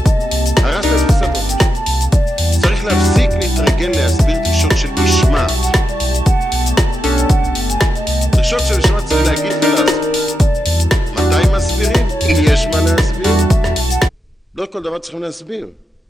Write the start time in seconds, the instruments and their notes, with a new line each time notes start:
Already playing: ambient pad A#3 C4 G4, violin section A4 A5
0.06 flute D#5, kick, closed hi-hat, shaker
0.20 shaker
0.31 sub bass C2, open hi-hat
0.46 closed hi-hat, shaker
0.57 kick, snare, closed hi-hat, shaker
0.72 shaker
0.83 sub bass C2, synth stab D4 D#4 A#4, open hi-hat
0.97 closed hi-hat, shaker
1.09 flute F5, kick, closed hi-hat, shaker
1.23 sub bass C2, snare, shaker
1.35 sub bass G1, open hi-hat
1.49 flute G5, closed hi-hat, shaker
1.60 kick, snare, closed hi-hat, shaker
1.75 flute A5, closed hi-hat, shaker
1.86 sub bass C2, open hi-hat
2.01 closed hi-hat, shaker
2.12 ambient pad G3 E4 F#5, violin section G4 A5, flute D5, kick, closed hi-hat, shaker
2.27 shaker
2.38 sub bass E2, open hi-hat
2.52 closed hi-hat, shaker
2.63 kick, snare, closed hi-hat, shaker
2.79 shaker
2.90 sub bass E2, synth stab G3 D4 F#4, open hi-hat
3.04 closed hi-hat, shaker
3.16 flute D5, kick, closed hi-hat, shaker
3.30 sub bass E2, shaker
3.42 sub bass B1, open hi-hat
3.56 flute E5, closed hi-hat, shaker
3.67 kick, snare, closed hi-hat, shaker
3.82 flute C#5, closed hi-hat, shaker
3.93 sub bass E2, open hi-hat
4.08 closed hi-hat, shaker
4.19 flute E5, ambient pad C#6, kick, closed hi-hat, shaker
4.34 shaker
4.45 sub bass E2, open hi-hat
4.59 closed hi-hat, shaker
4.70 kick, snare, closed hi-hat, shaker
4.86 shaker
4.97 sub bass E2, synth stab G3 D4 F#4, open hi-hat
5.11 closed hi-hat, shaker
5.23 flute E5, kick, closed hi-hat, shaker
5.37 sub bass E2, snare, shaker
5.49 sub bass B1, open hi-hat
5.63 flute F#5, closed hi-hat, shaker
5.74 kick, snare, closed hi-hat, shaker
5.88 flute D5, closed hi-hat, shaker
6.00 sub bass B1, ambient pad A3 B3 A4, open hi-hat
6.15 closed hi-hat, shaker
6.26 flute F#5, kick, closed hi-hat, shaker
6.41 shaker
6.52 sub bass B1, open hi-hat
6.66 closed hi-hat, shaker
6.77 kick, snare, closed hi-hat, shaker
6.93 shaker
7.04 sub bass B1, synth stab C#4 D4 A4, open hi-hat
7.18 closed hi-hat, shaker
7.29 flute F#5, kick, closed hi-hat, shaker
7.44 sub bass B1, shaker
7.55 sub bass F#1, open hi-hat
7.69 flute G#5, closed hi-hat, shaker
7.81 kick, snare, closed hi-hat, shaker
7.95 flute D#5, closed hi-hat, shaker
8.07 sub bass C2, ambient pad D#3 C4 A#4, open hi-hat
8.21 closed hi-hat, shaker
8.33 flute D#5, kick, closed hi-hat, shaker
8.47 closed hi-hat, shaker
8.59 sub bass C2, open hi-hat
8.73 closed hi-hat, shaker
8.84 kick, snare, closed hi-hat, shaker
8.99 closed hi-hat, shaker
9.10 sub bass C2, synth stab D4 D#4 A#4, open hi-hat
9.25 closed hi-hat, shaker
9.36 flute D5, closed hi-hat, shaker
9.50 snare, closed hi-hat, shaker
9.62 synth stab D4 D#4 A#4, open hi-hat
9.76 synth stab D4 D#4 A#4, flute C5, closed hi-hat, shaker
9.88 snare, closed hi-hat, shaker
10.02 flute A#4, closed hi-hat, shaker
10.14 open hi-hat
10.28 closed hi-hat, shaker
10.39 ambient pad G3 E4 F#4, violin section A4 A5, flute D5, kick, closed hi-hat, shaker
10.55 shaker
10.66 sub bass E2, open hi-hat
10.80 closed hi-hat, shaker
10.91 kick, snare, closed hi-hat, shaker
11.06 shaker
11.17 sub bass E2, synth stab G3 D4 F#4, open hi-hat
11.32 closed hi-hat, shaker
11.43 flute D5, kick, closed hi-hat, shaker
11.58 sub bass E2, shaker
11.69 sub bass B1, open hi-hat
11.83 flute E5, closed hi-hat, shaker
11.95 kick, snare, closed hi-hat, shaker
12.09 flute C#5, closed hi-hat, shaker
12.21 sub bass E2, open hi-hat
12.35 closed hi-hat, shaker
12.47 flute E5, kick, closed hi-hat, shaker
12.62 shaker
12.73 sub bass E2, open hi-hat
12.87 closed hi-hat, shaker
12.98 kick, snare, closed hi-hat, shaker
13.13 shaker
13.24 sub bass E2, synth stab G3 D4 F#4, open hi-hat
13.39 closed hi-hat, shaker
13.50 flute E5, kick, closed hi-hat, shaker
13.64 sub bass E2, snare, shaker
13.76 sub bass B1, open hi-hat
13.90 flute F#5, closed hi-hat, shaker
14.02 kick, snare, closed hi-hat, shaker